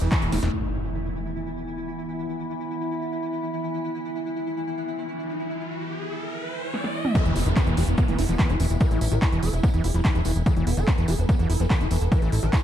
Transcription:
Already playing: A3 D#4
0.01 E1 E3 E4, closed hi-hat, tambourine
0.11 E3 E4, kick, clap, closed hi-hat, ride, tambourine
0.22 E1 E4, closed hi-hat, tambourine
0.32 E1 F3 E4, snare, open hi-hat, ride, tambourine
0.43 E1 E3 E4, snare, closed hi-hat, tambourine
0.53 E3 B3 E4, crash, impact
0.69 E4 E5
0.99 B5
3.84 riser
6.74 snare
6.84 snare
7.05 mid tom
7.15 E3 E4 A4, kick, closed hi-hat, tambourine, downlifter
7.25 E1 E3 B3, closed hi-hat, tambourine
7.36 E1 B3 E4, open hi-hat, tambourine
7.46 E1 D#3 B3 A4, closed hi-hat
7.56 B3, kick, clap, closed hi-hat, tambourine
7.67 E1 E3 B3, closed hi-hat, tambourine
7.77 E1 E3 G#4, open hi-hat, tambourine
7.88 E1 B3, closed hi-hat, tambourine
7.97 B3, kick, closed hi-hat, tambourine
8.08 E1 E3 B3, closed hi-hat, tambourine
8.18 E1 E4, open hi-hat, tambourine
8.29 E1 F3 B3, closed hi-hat, tambourine
8.39 E3 G#3 B3, kick, clap, closed hi-hat, tambourine
8.49 E1 E3 G#3 E4, closed hi-hat, tambourine
8.60 E1 E3 B3, open hi-hat, tambourine
8.70 E1 B3, closed hi-hat, tambourine
8.80 E3 B4, kick, closed hi-hat, tambourine
8.90 A1 E3 E4, closed hi-hat, tambourine
9.01 A1 E3 E4, open hi-hat, tambourine
9.12 A1 D#3 E3 B4, closed hi-hat, tambourine
9.22 E4, kick, clap, closed hi-hat, tambourine
9.32 E1 E3 E4, closed hi-hat, tambourine
9.43 E1 E3 A4, open hi-hat, tambourine
9.53 E1 E4, closed hi-hat, tambourine
9.63 B3 E4, kick, closed hi-hat, tambourine
9.74 E1 E3 E4, closed hi-hat, tambourine
9.84 E1 E4 G#4, open hi-hat, tambourine
9.94 E1 F3 E4, closed hi-hat, tambourine
10.05 E3 E4, kick, clap, closed hi-hat, tambourine
10.15 E1 E3 E4, closed hi-hat, tambourine
10.25 E1 E3 E4, open hi-hat, tambourine
10.36 E1 E4, closed hi-hat, tambourine
10.46 E3 A4, kick, closed hi-hat, tambourine
10.57 E1 E3 B3, closed hi-hat
10.67 E1 B3 E4, open hi-hat, tambourine
10.77 E1 D#3 A4, closed hi-hat, tambourine
10.88 B3, kick, clap, closed hi-hat, tambourine
10.98 E1 E3 B3, closed hi-hat, tambourine
11.08 E1 E3 G#4, open hi-hat, tambourine
11.19 E1 B3, closed hi-hat, tambourine
11.29 B3, kick, closed hi-hat, tambourine
11.39 E1 E3 B3, closed hi-hat, tambourine
11.50 E1 E4, open hi-hat, tambourine
11.60 E1 F3 B3, closed hi-hat, tambourine
11.70 E3 B3, kick, clap, closed hi-hat, tambourine
11.81 E1 E3 E4, closed hi-hat, tambourine
11.91 E1 E3 B3, open hi-hat, tambourine
12.01 E1 B3, closed hi-hat, tambourine
12.12 E3 B4, kick, closed hi-hat, tambourine
12.22 A1 E3 E4, closed hi-hat, tambourine
12.32 A1 E4, open hi-hat, tambourine
12.43 A1 D#3 B4, closed hi-hat, tambourine
12.53 E4, kick, clap, closed hi-hat, tambourine

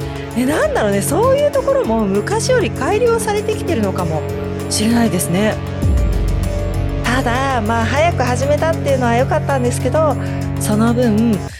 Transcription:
Already playing: F#2 C#3 F#3 E4 A4
2.04 D5
5.83 impact
9.64 C#5

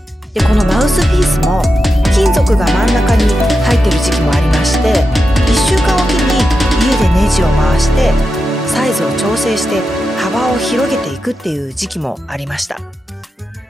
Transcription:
0.38 D1 D3 A3 C#4 D4 E4 F#4 C#5 E5 F#5, kick, snare, closed hi-hat
0.51 F#4
0.60 A4, closed hi-hat
0.71 D4, snare
0.81 C#4, closed hi-hat
0.92 C#4
1.00 D3 A3 C#4 D4 E4 F#4 C#5 E5, kick, snare, closed hi-hat
1.13 D4
1.22 A3 C#4 D4 E4 F#4 D5, snare, closed hi-hat
1.33 F#4
1.43 A4 F#5, closed hi-hat
1.54 D4
1.64 C#4 E5, kick, closed hi-hat
1.75 C#4
1.84 C#5, kick, snare, closed hi-hat
1.95 D4
2.03 G1 G3 B3 D4 F#4 A4 B4, kick, snare, closed hi-hat
2.07 B4
2.16 G4
2.26 B4 A5, closed hi-hat
2.37 D4, kick
2.46 B3, closed hi-hat
2.58 B3
2.66 G3 B3 D4 F#4 G4 B4 D5 F#5, snare, closed hi-hat
2.78 D4
2.88 B3, snare, closed hi-hat
2.99 G4
3.08 G3 B3 D4 F#4 G4 B4 E5, kick, closed hi-hat
3.19 B3 D4 F#4 G4 B4, snare
3.29 B3, closed hi-hat
3.40 B3 E5
3.50 B1 A3 B3 D4 D5, snare, closed hi-hat
3.61 B3 D4 F#4 A4 E5
3.69 B3 D4 F#4 A4 D5, kick, snare, closed hi-hat
3.73 D5
3.82 A4
3.91 B4, snare, closed hi-hat
4.02 D4
4.12 B3, snare, closed hi-hat
4.23 B3
4.31 B3 D4 F#4 A4 D5, kick, snare, closed hi-hat
4.44 D4
4.51 B3 D4 F#4 A4 D5, snare, closed hi-hat
4.55 D5
4.65 A4
4.74 B4 F#5, snare, closed hi-hat
4.85 D4
4.95 B3 E5, kick, snare, closed hi-hat
5.06 B3
5.13 F#1 F#3 B3 C#4 E4 F#4 A4 C#5, kick, snare, closed hi-hat
5.17 C#5
5.26 C#4
5.34 B3 C#4 F#4 A4 C#5, kick, snare, closed hi-hat
5.47 A4, snare
5.57 B4 A5, snare, closed hi-hat
5.68 C#4, kick, snare
5.75 B3 C#4 F#4 A4 C#5, snare, closed hi-hat
5.79 C#5
5.88 A4, snare
5.98 B4, snare, closed hi-hat
6.09 C#4, snare
6.17 B3 C#4 F#4 A4 C#5, snare, closed hi-hat
6.21 C#5
6.30 A4 F#5, snare
6.37 B3 C#4 F#4 A4 C#5 B5, kick, snare, closed hi-hat
6.51 A4, snare
6.58 B3 C#4 F#4 A4 C#5, kick, snare, closed hi-hat
6.62 C#5
6.71 A4, snare
6.79 B3 C#4 F#4 A4 C#5, snare, closed hi-hat
6.92 A4 A5, snare
6.99 D1 D3 A3 C#4 D4 E4 F#4 C#5 A5, kick
7.03 F#4 E5

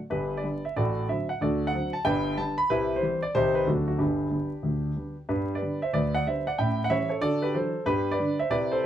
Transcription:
0.10 G1 G2 D4 G4 B4
0.37 D5
0.43 D3 G3 B3
0.65 E5
0.76 A1 A2 F#4 A4 D5
1.09 D3 F#3 C4 E5
1.29 F#5
1.41 D2 D3 F#4 A4 D5
1.67 F#5
1.72 D3 F#3 C4
1.93 A5
2.05 G1 G2 B4 D5 G5
2.37 D3 G3 B3 A5
2.58 B5
2.70 C2 C3 E4 G4 B4
2.96 C5
3.02 E3 G3 C4
3.22 D5
3.35 C2 C3 D#3 G3 C4 D#4 G4 C5
3.55 B4
3.66 D2 D3 F#3 C4 D4 F#4 A4
3.88 F#4
3.98 G1 G2 B3 D4 G4
4.31 D3 G3 B3
4.63 D2 D3
4.96 D3 G3 B3
5.29 G2 B3 G4 B4
5.55 B4 D5
5.61 D3 G3 B3
5.82 C5 E5
5.93 D2 B4 D5
6.15 D5 F#5
6.27 D3 G3 B3 C5 E5
6.47 D5 F#5
6.59 A2 C#4 E5 G5
6.84 F#5
6.90 E3 G3 C#4 C#5 E5
7.09 A4 C#5
7.21 D3 F#4 A4 D5
7.42 G4 B4
7.54 E3 F#3 D4 A4 C5
7.86 G2 B3 G4 B4
8.12 B4 D5
8.19 D3 G3 D4
8.39 C5 E5
8.50 C3 E4 B4 D5
8.72 A4 C5

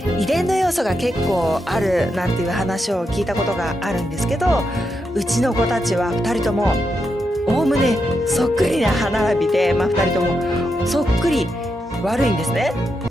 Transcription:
0.04 F1 F2 C4 G#4 C5 F5
0.33 F1 F2 G#4 C5 F5
0.62 F4
0.87 F1 F2 G#4 C5 F5
1.03 D#4
1.14 F1 F2 F4 G#4 C5 F5
1.42 F1 F2 G#4 C5 F5
1.70 F1 F2 G#4 C5
1.98 F1 F2 G#4 C5 F5
2.25 A#1 A#2 A#3 A#4 C#5 F5, taiko
2.51 A#1 A#2 A#4 C#5 F5
3.08 A#1 A#2 A#4 C#5 F5, taiko
3.36 A#1 A#2 C#4 A#4 C#5 F5
3.62 A#1 A#2 A#4 C#5 F5
3.89 A#1 A#2 A#4 C#5
4.17 A#1 A#2 A#4 C#5 F5
4.44 A#1 A#2 C#4 A#4 C#5 F5, taiko
4.72 A#1 A#2 A#4 C#5 F5
5.02 F4
5.28 A#1 A#2 A#4 C#5 F5
5.44 D#4
5.55 A#1 A#2 F4 A#4 C#5 F5
5.82 A#1 A#2 A#4 C#5 F5
6.10 A#1 A#2 A#4 C#5
6.38 A#1 A#2 A#4 C#5 F5
6.65 F1 F2 G#4 C5 F5, taiko
6.93 F1 F2 C5 F5
7.48 F1 F2 C5 F5
7.75 F1 F2 A#4 C5 F5
8.02 F1 F2 C5 F5
8.29 F1 F2 G#4 C5
8.57 F1 F2 C5 F5
8.84 F1 F2 G#4 C5 F5, taiko
9.12 F1 F2 C5 F5
9.69 F1 F2 C5 F5
9.95 F1 F2 F4 C5 F5
10.23 F1 F2 C5 F5
10.50 F1 F2 G#4 C5
10.54 F1
10.79 F1 F2 C5 F5
11.07 A#1 A#2 A#3 A#4 C#5 F5, taiko
11.34 A#1 A#2 A#4 C#5 F5
11.90 A#1 A#2 A#4 C#5 F5
12.17 A#1 A#2 C#4 A#4 C#5 F5
12.46 A#1 A#2 A#4 C#5 F5
12.74 A#1 A#2 A#4 C#5
13.02 A#1 A#2 A#4 C#5 F5

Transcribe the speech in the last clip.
遺伝の要素が結構あるなんていう話を聞いたことがあるんですけど うちの子たちは2人とも おおむねそっくりな歯並びで、まあ、2人とも そっくり悪いんですね。